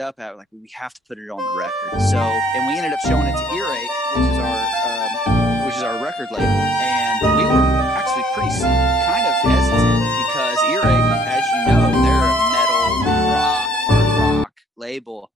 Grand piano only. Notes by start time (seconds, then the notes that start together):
1.92 G1 G2 D3 G3 A#3 G4
3.04 C2 C3 D#3 G3 C4 G4
4.15 C2 C3 F3 A3 F4
5.26 A#1 A#2 D3 F3 A#3 F4
6.37 G1 G2 D3 G3 A#3 G4
7.21 D2 D3 G3 A#3 G4
7.49 C2 C3 D#3 G3 C4 G4
8.40 A1
8.47 A#1
8.55 B1
8.60 C2 C3 F3 A3 F4
9.43 C2 C3 F3 A3 F4
9.72 A#1 A#2 D3 F3 A#3 F4
10.82 A#1 A#2 D#3 G3 A#3 G4
11.66 A#1 A#2 D#3 G3 A#3 G4
11.93 C2 C3 E3 G3 C4 G4
12.85 B1
12.92 C2
12.99 C#2
13.05 D2 D3 F#3 A3 F#4
13.89 A1 A2 D3 F#3 A3 F#4
14.16 D2 D3 F#3 A3 F#4